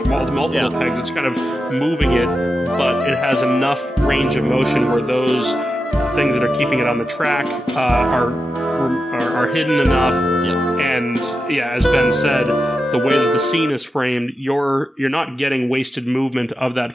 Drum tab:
RD |x--x--x-----x-----|x-----x-----x-----|x--x--x-----x-----|x-----x-----------|
SD |------------o-----|------------o-----|------------o-----|------------o-o-o-|
BD |o-----------------|o-----------------|o-----------------|o-----------------|

RD |x-----x-----x-----|x-----x-----x-----|x-----x-----x-----|
SD |------------o-----|------------o-----|------------o-----|
BD |o-----------------|o-----------------|o-----------------|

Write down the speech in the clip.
uh, multiple Yeah. pegs. It's kind of moving it, but it has enough range of motion where those things that are keeping it on the track uh, are, are are hidden enough. Yep. And yeah, as Ben said, the way that the scene is framed, you're you're not getting wasted movement of that